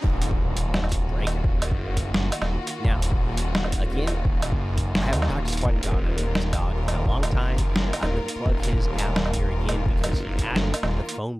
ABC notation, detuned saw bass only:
X:1
M:4/4
L:1/16
Q:"Swing 16ths" 1/4=171
K:Ebm
V:1 name="Detuned saw bass" clef=bass
E,,,16 | E,,,3 G,,,6- G,,, z E,,,2 z3 | E,,,16 | E,,,3 G,,,6- G,,, E,,2 E,,,4 |
E,,,16 | E,,,3 G,,,6- G,,, z E,,,2 z3 | E,,,16 | E,,,3 G,,,6- G,,, z E,,,2 z3 |]